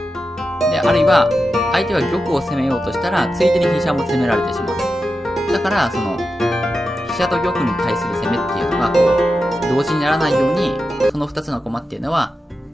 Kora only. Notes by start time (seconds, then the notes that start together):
Already playing: F3 C4 F4 G#4
0.15 F4
0.37 C4
0.84 A#2 D5
1.07 D5
1.54 A#3 D5
1.77 D#5
2.01 F3
2.47 D5
2.70 D4
2.94 A#4
3.17 F3
3.63 F3 G#4
4.32 F4 G#4
4.55 G4
4.78 C4
5.02 G#4
5.25 A#4
5.48 G#4
5.71 C5
5.94 C4
6.40 A#2 G#5
6.52 G5
6.63 F5
6.75 D#5
6.86 D5
6.97 D#5
7.09 A#3 D5
7.21 C5
7.33 A#4
7.44 C5
7.55 F3 D5
7.67 C5
7.79 A#4
7.90 C5
8.01 A#4
8.13 G#4
8.25 D4 G4
8.37 F4
8.49 G4
8.60 G#4
8.71 F3 G4
8.83 F4
8.94 D#4
9.06 D4
9.18 F3 G#4
9.42 A#4
9.87 F4 G#4
10.10 G4
10.34 C4
10.57 G#4
10.79 A#4
11.03 G#4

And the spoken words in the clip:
う。で、あるいは、相手は玉を攻めようとしたら、ついでに飛車も攻められてしまうと。だから、その、飛車と玉に対する攻めっていうのが、こう、同時にならないように、その二つの駒っていうのは、